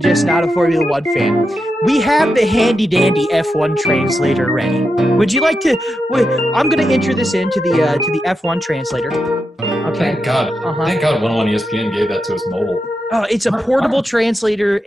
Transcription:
0.04 0.26 A#2 medium
0.04 0.26 G#3 medium
0.04 0.26 C4 medium
0.04 0.27 D4 medium
0.29 0.81 F4 medium
0.81 0.92 G#4 medium
1.05 1.44 F4 medium
1.18 1.40 A#2 medium
1.18 1.41 G#3 medium
1.18 1.41 C4 soft
1.18 1.41 D4 medium
1.43 1.56 G4 medium
1.57 2.66 A4 medium
2.19 2.31 F3 medium
2.19 2.31 A3 medium
2.19 2.31 D#4 medium
2.19 2.31 G4 medium
2.59 2.70 F3 medium
2.59 2.70 A3 medium
2.59 2.70 D#4 medium
2.59 2.70 G4 medium
2.95 3.07 C3 medium
2.95 3.07 A#3 medium
2.95 3.07 D#4 medium
2.95 3.08 G4 medium
2.95 3.81 G#4 medium
3.85 4.07 G2 medium
3.85 4.07 F3 medium
3.85 4.07 C4 medium
3.85 4.08 D4 medium
3.85 4.10 G4 medium
4.10 4.45 F4 medium
4.23 4.45 G2 soft
4.23 4.45 F3 soft
4.23 4.45 C4 soft
4.23 4.45 D4 soft
4.48 4.87 D#4 medium
4.61 4.83 C3 soft
4.61 4.83 G3 medium
4.61 4.83 A#3 medium
4.61 4.83 D#4 medium
4.85 5.20 F4 medium
4.98 5.20 C3 medium
4.98 5.20 G3 medium
4.98 5.20 A#3 medium
4.98 5.21 D#4 medium
5.36 5.72 G4 medium
5.74 6.13 A#4 medium
6.12 6.71 C3 soft
6.12 6.72 A#3 soft
6.12 6.72 D#4 soft
6.12 6.72 G4 medium
6.12 6.36 C5 medium
6.38 6.62 A#4 medium
6.64 6.91 G#4 medium
6.77 7.27 G2 medium
6.77 7.27 F3 medium
6.77 7.28 C4 medium
6.77 7.28 D4 medium
6.90 7.15 G4 medium
7.17 7.45 A#4 medium
7.44 7.72 C5 medium
7.70 7.97 C3 soft
7.70 7.97 A#3 medium
7.70 7.97 D#4 medium
7.70 7.98 G4 medium
7.70 7.97 A#4 medium
8.00 8.27 G#4 medium
8.44 9.38 A#4 medium
9.10 9.39 F3 soft
9.10 9.40 A#3 medium
9.10 9.40 D#4 medium
9.10 9.40 G4 soft
9.59 13.18 A#2 medium
9.59 13.18 A#4 medium
9.64 13.24 G#3 soft
9.64 13.27 D4 medium
9.71 13.31 G4 medium

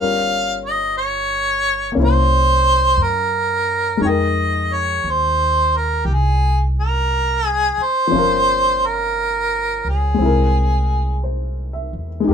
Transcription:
0.00 1.93 G1 medium
0.00 1.94 G3 soft
0.00 1.94 C#4 soft
0.00 1.97 F4 soft
0.00 1.99 A#4 medium
0.00 0.57 F5 medium
0.65 0.95 D#5 medium
0.97 1.94 C#5 medium
1.92 3.99 A#3 soft
1.92 4.01 C#4 soft
1.96 2.95 C2 medium
1.96 4.03 E4 soft
2.02 4.04 C5 soft
2.02 3.05 C5 medium
2.97 3.97 F#2 medium
3.03 4.04 A#4 medium
3.97 5.00 F2 medium
3.97 8.11 G#3 soft
3.97 8.13 D#4 soft
4.02 4.09 C#5 medium
4.02 8.14 G5 soft
4.08 8.16 A#4 soft
4.08 4.75 D#5 medium
4.74 5.12 C#5 medium
5.04 6.03 D#2 medium
5.10 5.79 C5 medium
5.77 6.07 A#4 medium
6.05 7.73 C2 medium
6.05 6.15 G4 medium
6.14 6.62 G#4 medium
6.79 7.47 A#4 medium
7.47 7.84 G#4 medium
7.78 muted upright bass stroke soft
7.83 8.88 C5 medium
8.07 10.17 F3 medium
8.12 9.80 G1 medium
8.12 10.19 C#4 soft
8.12 10.21 F4 medium
8.18 10.22 A#4 medium
8.86 9.87 A#4 medium
9.85 10.17 C#2 medium
9.89 11.23 G#4 medium
10.14 12.19 G#3 soft
10.14 12.28 C4 soft
10.20 11.89 C2 medium
10.20 12.30 E4 soft
10.25 12.29 A#4 medium
11.24 12.07 C5 soft
11.73 12.33 E5 soft
11.93 12.26 E2 medium
12.20 12.33 G#3 medium
12.24 12.33 F2 medium
12.24 12.33 D#4 soft
12.24 12.33 G4 soft

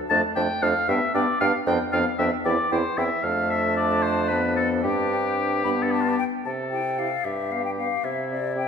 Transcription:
0.09 0.22 F2 medium
0.09 0.22 A3 medium
0.09 0.22 D4 medium
0.09 0.15 A5 medium
0.09 0.22 A5 medium
0.36 0.48 F2 medium
0.36 0.49 A3 medium
0.36 0.48 D4 medium
0.36 0.64 G5 loud
0.36 0.42 A5 medium
0.62 0.74 F2 medium
0.62 0.74 A3 medium
0.62 0.74 D4 medium
0.62 0.90 F5 medium
0.62 0.68 A5 medium
0.88 1.00 G2 medium
0.88 1.01 B3 medium
0.88 1.00 D4 medium
0.88 1.14 E5 medium
0.88 0.94 G5 medium
1.14 1.26 G2 medium
1.14 1.27 B3 medium
1.14 1.26 D4 medium
1.14 1.40 D5 medium
1.14 1.21 G5 medium
1.40 1.52 G2 medium
1.40 1.53 B3 medium
1.40 1.53 D4 medium
1.40 1.52 F5 medium
1.40 1.46 G5 medium
1.66 1.78 F2 medium
1.66 1.79 B3 medium
1.66 1.79 D4 medium
1.66 1.72 G5 medium
1.66 1.79 G5 medium
1.92 2.04 F2 medium
1.92 2.05 B3 medium
1.92 2.05 D4 medium
1.92 2.04 F5 medium
1.92 1.98 G5 medium
2.18 2.30 F2 medium
2.18 2.31 B3 medium
2.18 2.31 D4 medium
2.18 2.31 E5 medium
2.18 2.24 G5 soft
2.44 2.57 E2 medium
2.44 2.58 C4 medium
2.44 2.57 E4 medium
2.44 2.71 D5 medium
2.44 2.50 G5 medium
2.71 2.83 E2 medium
2.71 2.84 C4 medium
2.71 2.83 E4 medium
2.71 2.99 C5 medium
2.71 2.77 G5 medium
2.97 3.09 E2 medium
2.97 3.10 C4 soft
2.97 3.10 E4 medium
2.97 3.25 E5 medium
2.97 3.04 G5 medium
3.23 4.79 F2 medium
3.23 4.32 A3 medium
3.23 4.80 D4 medium
3.23 3.52 F5 medium
3.23 4.85 A5 medium
3.50 3.76 E5 medium
3.77 4.04 D5 medium
4.03 4.30 C5 medium
4.28 4.83 B3 medium
4.28 4.56 B4 medium
4.57 4.69 A4 medium
4.83 5.63 G2 medium
4.83 5.63 C4 medium
4.83 5.63 D4 medium
4.83 5.84 G4 medium
4.83 5.63 G5 medium
5.64 6.18 G2 medium
5.64 6.18 B3 soft
5.64 6.18 D4 soft
5.64 5.70 B5 medium
5.82 5.93 A4 medium
5.91 6.03 G4 medium
5.91 6.18 A5 medium
6.01 6.11 F4 soft
6.09 6.19 G4 medium
6.18 6.24 G5 medium
6.45 7.12 C3 soft
6.45 7.26 A4 soft
6.45 6.51 A5 soft
6.71 6.82 E4 soft
6.71 6.82 G4 soft
6.71 7.00 G5 soft
6.98 7.08 E4 soft
6.98 7.08 G4 soft
6.98 7.26 F5 soft
7.24 7.91 G2 soft
7.24 8.06 G4 soft
7.24 7.53 E5 soft
7.51 7.61 B3 soft
7.51 7.61 G4 soft
7.51 7.64 F5 soft
7.65 7.71 G5 soft
7.77 7.87 B3 soft
7.77 7.87 G4 soft
7.77 8.05 F5 soft
8.04 8.67 C3 soft
8.04 8.67 E4 soft
8.04 8.30 E5 soft
8.29 8.39 C4 soft
8.29 8.40 G4 soft
8.29 8.56 D5 soft
8.56 8.65 C4 soft
8.56 8.66 G4 soft
8.56 8.67 G5 soft

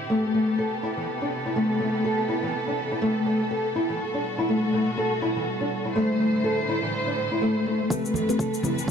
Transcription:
0.00 3.96 G4 medium
0.10 3.96 C3 medium
0.10 0.23 A3 medium
0.10 3.96 B3 medium
0.10 5.91 A4 medium
0.34 0.47 A3 medium
0.59 0.72 A4 medium
0.83 0.91 E4 medium
0.97 1.06 E3 medium
1.22 1.27 D4 medium
1.46 1.56 E4 medium
1.56 1.69 A3 medium
1.80 1.93 A3 medium
2.05 2.18 A4 medium
2.29 2.37 E4 medium
2.43 2.53 E3 medium
2.68 2.73 D4 medium
2.92 3.02 E4 medium
3.02 3.15 A3 loud
3.26 3.39 A3 medium
3.51 3.65 A4 medium
3.75 3.83 E4 medium
3.89 3.99 E3 medium
4.00 5.93 B2 medium
4.00 7.87 G3 medium
4.00 5.93 F#4 medium
4.14 4.20 D4 medium
4.38 4.48 E4 medium
4.49 4.62 A3 medium
4.73 4.86 A3 medium
4.98 5.11 A4 medium
5.22 5.30 E4 medium
5.36 5.46 E3 medium
5.61 5.66 D4 medium
5.85 5.95 E4 medium
5.95 7.89 A2 medium
5.95 7.88 D3 medium
5.95 6.08 A3 medium
5.95 7.88 E4 medium
5.95 7.89 C5 medium
6.20 6.33 A3 medium
6.44 6.58 A4 medium
6.69 6.76 E4 medium
6.83 6.92 E3 medium
7.07 7.13 D4 medium
7.31 7.41 E4 medium
7.42 7.54 A3 medium
7.66 7.79 A3 medium
7.90 8.90 G3 medium
7.90 8.03 A3 medium
7.90 8.03 A3 loud
7.90 8.90 C4 medium
7.90 8.03 C4 medium
7.90 8.03 G4 medium
7.90 8.90 A4 medium
7.90 8.90 B4 medium
7.90 8.03 B4 loud
7.90 kick loud
7.90 mid tom soft
7.90 cabasa medium
8.05 cabasa soft
8.14 8.28 A3 medium
8.14 low conga loud
8.14 cabasa soft
8.29 8.38 A3 medium
8.29 8.38 C4 medium
8.29 8.38 G4 medium
8.29 8.38 B4 medium
8.29 muted conga medium
8.29 cabasa soft
8.39 8.53 A4 medium
8.39 kick loud
8.39 mid tom soft
8.39 cabasa soft
8.54 cabasa soft
8.63 8.77 A3 medium
8.63 8.77 C4 medium
8.63 8.71 E4 medium
8.63 8.77 G4 medium
8.63 8.77 B4 medium
8.63 mid tom medium
8.63 muted conga soft
8.63 low conga loud
8.63 cabasa medium
8.78 8.87 E3 medium
8.78 cabasa medium

